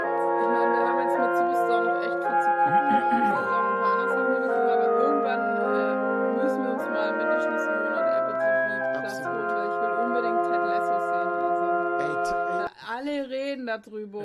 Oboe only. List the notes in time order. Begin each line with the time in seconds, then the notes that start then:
0.04 A#5
1.15 F5
2.26 F5
4.50 F#5
4.86 D#5
5.24 F5
6.78 F5
7.97 E5
8.39 G#5
8.81 G5
9.25 F5